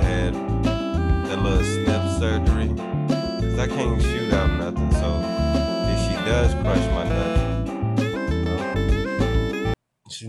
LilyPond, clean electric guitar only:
\new Staff \with { instrumentName = "Clean electric guitar" } { \time 4/4 \key d \major \tempo 4 = 98 <e bis cis' g'>16 r16 <e bis cis' g'>16 <bis cis' g'>16 r4 <e bis cis' g'>16 r8. <e bis cis' g'>16 r8 <bis cis' g'>16 | <fis a c' eis'>16 r16 <fis a c' eis'>16 <a c' eis'>16 r4 <fis a c' eis'>16 r8. <fis a c' eis'>16 r8 <a c' eis'>16 | <fis a c' eis'>16 r16 <fis a c' eis'>16 <a c' eis'>16 r4 <fis a c' eis'>16 r8. <fis a c' eis'>16 r8 <a c' eis'>16 | <e bis cis' g'>16 r16 <e bis cis' g'>16 <bis cis' g'>16 r4 <e bis cis' g'>16 r8. <e bis cis' g'>16 r8 <bis cis' g'>16 | }